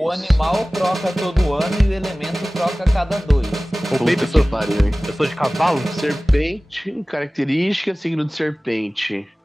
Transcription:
0.30 kick
0.42 snare
0.53 snare
0.73 snare
0.83 snare
0.93 snare
1.05 snare
1.16 snare
1.37 kick, snare
1.59 snare
1.70 snare
1.80 kick
2.03 snare
2.22 snare
2.33 snare
2.43 snare
2.55 snare
2.66 snare
2.86 kick, snare
3.10 snare
3.30 kick
3.42 snare
3.52 snare
3.72 snare
3.83 snare
3.93 snare
4.05 snare
4.16 snare
4.36 kick, snare
4.60 snare
4.69 snare
4.80 kick
4.91 snare
5.03 snare
5.23 snare
5.43 snare
5.54 snare
5.66 snare
5.75 snare
5.85 snare
5.97 snare
6.09 snare
6.29 kick

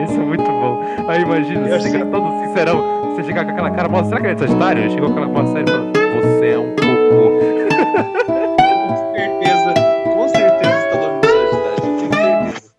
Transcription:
Already playing: G#3 G#4
0.08 E2 D4
0.39 G#4
0.98 E2 G#4
1.26 D4
1.55 G#3
1.85 E2 D4
2.15 G#4
2.73 E2 G#4
3.03 D4
3.31 G#3
3.59 F#2
3.89 G#2
4.19 A2
4.47 B2 F#3 B3 D#4 A4
4.79 D#4
5.07 B3
5.36 B2 D#4
5.66 A4 B4
5.95 A4
6.23 B2 D#4
6.52 D#4 G#4
6.77 G#4
6.82 B3 A4
7.10 B2 D#4
7.41 D#4
7.70 A5
7.97 A2 G4
8.28 E4
8.58 C#4 G5
8.89 A2 E4
9.18 G4
9.45 G5
9.76 A2 G4 E5
10.05 E4
10.34 C#4 E5
10.64 A2 E4 C#5
10.94 G4
11.23 B4
11.52 E2 G#4
11.83 D4
12.10 G#3 E5
12.40 E2

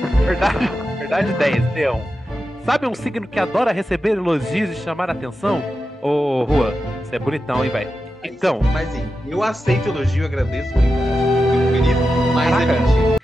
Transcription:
Already playing: B3 B4 F5 A5
0.13 F1 F2 A3 A4 C5, taiko
0.50 F1 F2 A4 C5
0.85 F1 F2 A4 C5
1.21 F1 F2 A4 C5, taiko high
1.58 F1 F2 A4 C5, taiko mid
1.94 taiko low
2.28 A1 A2 D4 A4 F5, taiko
2.63 A1 A2 D4 F4 D5
2.98 A1 A2 D4 F4 A4
3.33 A1 A2 D4 A4 F5
3.88 taiko
4.03 D4 F4
4.38 A1 A2 C4 A4 E5
4.73 A1 A2 C4 E4 C5
5.08 A1 A2 C4 E4 A4
5.43 A1 A2 C4 A4 E5
6.13 C4 E4
6.48 A1 A2 C4 A4 F5, taiko
6.84 A1 A2 C4 F4
6.88 C5
7.18 A1 A2 C4 F4 A4
7.54 A1 A2 C4 A4 F5
8.25 C4 F4
8.60 A1 A2 D4 B4 G5, taiko
8.96 A1 A2 D4 G4 D5
9.31 A1 A2 B3 D4 G4 B4
9.66 A1 A2 D4 B4 G5, taiko mid
10.04 taiko low-mid
10.39 B3 E4 G4 E5, taiko low
10.74 E1 E2 B3 G4 E5 G5, taiko
11.81 B4 B5, taiko
12.85 A3 A4 A5, taiko

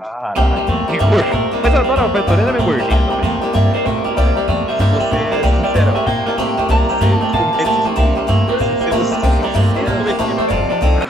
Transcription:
0.36 C2 C3 G3 A#3 E4 G4 C5 E5 G5
0.56 C3 G3 A#3 E4 G4 C5 E5 A5, muted upright bass stroke
0.67 E2 C3 G3 A3 A#3 E4 G4 C5 E5 G5
0.87 C3 G3 A#3 E4 G4 C5 E5 A#5, muted upright bass stroke
0.99 G2 C3 G3 A#3 E4 G4 C5 E5 G5
1.19 C3 G3 A#3 E4 G4 C5 E5 G5, muted upright bass stroke
1.30 A#2 C3 G3 A3 A#3 E4 G4 A#4 C5 E5 A#5
1.51 C3 G3 A#3 E4 G4 C5 E5 A#5, muted upright bass stroke
1.63 C2 C3 G3 A#3 E4 G4 C5 E5 G5
1.84 C3 G3 E4 G4 C5 E5 G5
1.95 E2 C3 G3 A3 A#3 E4 G4 C5 E5 G5
2.15 C3 G3 A#3 E4 G4 C5 D5 E5 G5, muted upright bass stroke
2.27 G2 C3 G3 A#3 E4 G4 C5 E5 G5
2.47 C3 G3 A#3 E4 G4 C5 E5 A5, muted upright bass stroke
2.58 A#2 C3 G3 A3 A#3 E4 G4 C5 E5 G5
2.78 C3 G3 A#3 E4 G4 C5 E5 G5, muted upright bass stroke
2.90 C2 C3 G3 A#3 E4 G4 C5 E5 G5 A5
3.09 C3 G3 A#3 E4 G4 C5 E5 A#5
3.21 E2 C3 G3 A3 A#3 E4 C5 E5 G5
3.25 G4
3.40 C3 G3 A#3 E4 G4 C5 E5 G5, muted upright bass stroke
3.52 G2 C3 G3 A#3 E4 G4 C5 E5 G5
3.73 C3 G3 A#3 E4 G4 C5 E5 G5
3.83 A#2 C3 G3 A3 A#3 A#4 C5 E5 G5
3.88 E4 G4
4.04 C3 G3 A#3 E4 G4 C5 E5 G5, muted upright bass stroke
4.15 C2 C3 G3 A#3 E4 G4 C5 D5 E5 G5
4.35 C3 G3 E4 G4 C5 E5 A#5, muted upright bass stroke
4.39 A#3
4.48 E2 C3 G3 A3 A#3 E4 G4 C5 E5 G5
4.68 C3 G3 A#3 E4 G4 C5 E5 G5, muted upright bass stroke
4.79 G2 C3 G3 A#3 E4 G4 C5 E5 A#5
4.99 C3 G3 A#3 E4 G4 C5 E5 G5, muted upright bass stroke
5.11 A#2 C3 G3 A3 A#3 E4 G4 C5 E5 G5
5.31 C3 G3 A#3 E4 G4 C5 E5 A#5, muted upright bass stroke
5.43 C2 C3 G3 A#3 E4 G4 C5 D5 E5 G5
5.63 C3 G3 A#3 E4 G4 C5 D5 E5 G5, muted upright bass stroke
5.74 G2 C3 G3 A3 A#3 E4 G4 C5 E5 G5
5.95 C3 A3 A#3 E4 G4 C5 E5 G5, muted upright bass stroke
6.06 A#2 C3 G3 A#3 E4 G4 C5 E5 G5
6.26 C3 A#3 E4 G4 C5 E5 A5, muted upright bass stroke
6.37 A2 C3 G3 A3 A#3 E4 G4 C5 E5 G5
6.57 F2 C3 A3 A#3 E4 G4 C5 E5 G5
6.69 C2 C3 G3 A#3 E4 G4 C5 E5 A5 A#5
6.89 C3 G3 A#3 E4 G4 C5 E5 G5
7.01 G2 C3 G3 A3 A#3 E4 G4 C5 E5 G5
7.13 A5
7.21 C3 A3 A#3 E4 G4 C5 E5 G5
7.33 A#2 C3 G3 A#3 E4 G4 C5 E5 G5 A5
7.53 C3 A#3 E4 G4 C5 E5 G5, muted upright bass stroke
7.64 A2 C3 G3 A3 A#3 E4 G4 C5 E5 G5 A5
7.84 F2 C3 A3 A#3 E4 G4 C5 E5 G5
7.96 C2 C3 G3 A#3 E4 G4 C5 E5 G5
8.15 C3 G3 A#3 E4 G4 C5 E5 G5, muted upright bass stroke
8.27 G2 C3 G3 A3 A#3 E4 G4 C5 E5 G5
8.48 C3 A3 A#3 E4 G4 C5 E5 A#5, muted upright bass stroke
8.59 A#2 C3 G3 A#3 E4 G4 C5 E5 G5
8.80 C3 A#3 E4 G4 C5 E5 G5, muted upright bass stroke
8.91 A2 C3 G3 A3 A#3 E4 G4 C5 E5 A5
9.11 F2 C3 A3 A#3 E4 G4 C5 E5 G5
9.22 C2 C3 G3 A#3 E4 G4 C5 E5 G5
9.42 C3 G3 A#3 E4 G4 C5 E5 A#5, muted upright bass stroke
9.54 G2 C3 G3 A3 A#3 E4 G4 C5 E5 A#5
9.74 C3 A3 A#3 E4 G4 C5 E5 A5, muted upright bass stroke
9.86 A#2 C3 G3 A#3 E4 G4 C5 E5 A5
10.06 C3 A#3 E4 G4 C5 E5 G5, muted upright bass stroke
10.18 A2 C3 G3 A3 A#3 E4 G4 C5 E5 A5
10.38 E2 C3 A3 A#3 E4 G4 C5 E5 A5
10.48 F1 F2 C3 F3 C4 D#4 A4 C5 D5 F5 A5
10.69 F2 C3 C4 D#4 A4 C5 D5 F5 A5, muted upright bass stroke
10.81 C2 F2 D3 F3 C4 D#4 A4 C5 F5 G5
11.01 A4 C5 D#5

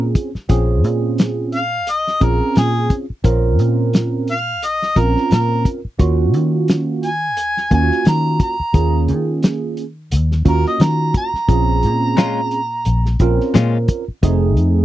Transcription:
Already playing: A#2 C4 C#4 F4 G#4 A#4
0.15 kick, closed hi-hat
0.35 muted fingered electric bass stroke, snare
0.49 A#1 C4 C#4 F4 G#4, kick, closed hi-hat
0.84 A#2, closed hi-hat
1.18 snare, closed hi-hat
1.52 F5, closed hi-hat
1.87 A#1 D#5, closed hi-hat
2.07 snare
2.20 A#1 C4 C#4 F4 G#4 A#4, kick, closed hi-hat
2.56 A#2 G#4, snare, closed hi-hat
2.90 kick, closed hi-hat
3.10 muted fingered electric bass stroke
3.24 A#1 C4 C#4 F4 A#4, kick, closed hi-hat
3.59 A#2, closed hi-hat
3.93 snare, closed hi-hat
4.28 F5, closed hi-hat
4.62 A#1 D#5, closed hi-hat
4.82 snare
4.96 A#1 C4 C#4 F4 A#4, kick, closed hi-hat
5.17 snare
5.31 A#2 A#4, snare, closed hi-hat
5.65 kick, closed hi-hat
5.85 muted fingered electric bass stroke
5.99 D#2 A#3 C#4 F4 F#4, kick, closed hi-hat
6.34 D#3, closed hi-hat
6.68 snare, closed hi-hat
7.03 G#5, closed hi-hat
7.37 D#2, closed hi-hat
7.57 snare
7.71 D#2 A#3 C#4 F4 F#4 G#5, kick, closed hi-hat
7.92 snare
8.05 D#3 A#5, snare, closed hi-hat
8.40 A#5, kick, closed hi-hat
8.60 muted fingered electric bass stroke
8.73 D#2 A#3 C#4 F4 G#4, kick, closed hi-hat
9.08 D#3, closed hi-hat
9.43 snare, closed hi-hat
9.77 closed hi-hat
10.11 D#2, closed hi-hat
10.31 snare
10.45 D#2 A#3 C#4 F4 F#4, kick, closed hi-hat
10.49 A#4
10.66 D#5, snare
10.80 D#3 A#5, snare, closed hi-hat
11.14 A#5, kick, closed hi-hat
11.34 muted fingered electric bass stroke, snare
11.48 A#1 C4 C#4 F4 G#4, kick, closed hi-hat
11.83 A#2, closed hi-hat
12.17 A#2 G#3 C#4 F4, snare, closed hi-hat
12.51 closed hi-hat
12.85 A#1, closed hi-hat
13.06 snare
13.19 A#1 C4 C#4 F4 A#4, kick, closed hi-hat
13.40 snare
13.54 A#2 G#3 C#4 F4, snare, closed hi-hat
13.88 kick, closed hi-hat
14.08 muted fingered electric bass stroke
14.23 F1 A3 C4 D#4 G#4, kick, closed hi-hat
14.57 F2, closed hi-hat

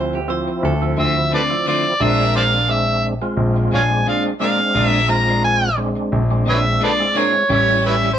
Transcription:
Already playing: D2 F3 C4 E4 C5
0.13 G4, muted clean electric guitar stroke
0.28 F3 C4 E4 C5, muted clean electric guitar stroke
0.48 muted clean electric guitar stroke
0.63 D2 A4
0.82 F3 C4 E4, muted clean electric guitar stroke
0.97 D2 D3 A3 C4 F4 E5
1.16 muted clean electric guitar stroke
1.31 D3 A3 C4 F4 A4 B4 D5
1.50 F3 C4 E4
1.65 D3 A3 C4 D4 F4 C5 D5
1.84 muted clean electric guitar stroke
2.00 A#1 A#2 G#3 C4 D4 F4 G#4 A#4 E5
2.34 C5 D5 F5, muted clean electric guitar stroke
2.52 G#3 D4 F4
2.68 G#3 C4 D4 E5, muted clean electric guitar stroke
2.87 muted clean electric guitar stroke
3.02 muted clean electric guitar stroke
3.21 G#3 C4 F4, muted clean electric guitar stroke
3.37 A#1
3.56 muted clean electric guitar stroke
3.71 A#1 A#2 G#3 D4 F4 C#5 F5 G#5
3.90 G#3 C4 D4, muted clean electric guitar stroke
4.06 A#2 G#3 D4 F4 F5
4.40 A#2 G#3 C4 D4 F4 G#4 A#4 F5
4.59 muted clean electric guitar stroke
4.74 A#1 A#2 G#3 D4 F4 G#4 A#4
4.87 E5
5.08 G#3 C4 F4 A#5, muted clean electric guitar stroke
5.27 G#3 D4 F4
5.43 G#5, muted clean electric guitar stroke
5.61 muted clean electric guitar stroke
5.77 G#3 C4 D4, muted clean electric guitar stroke
5.96 muted clean electric guitar stroke
6.12 A#1
6.31 G#3 C4 D4, muted clean electric guitar stroke
6.45 A#1 A#2 G#3 D4 F4
6.49 B4 C#5 E5
6.64 muted clean electric guitar stroke
6.80 A#2 G#3 D4 F4
6.84 A4 B4 D5
7.00 G#3 C4 E4
7.14 A#2 G#3 D4 F4 G#4 A#4 C#5
7.34 muted clean electric guitar stroke
7.48 A1 A2 G3 C#4 E4 G4 A4 C#5
7.83 B4 C#5 E5, muted clean electric guitar stroke
8.02 G3 C#4 E4
8.13 C5

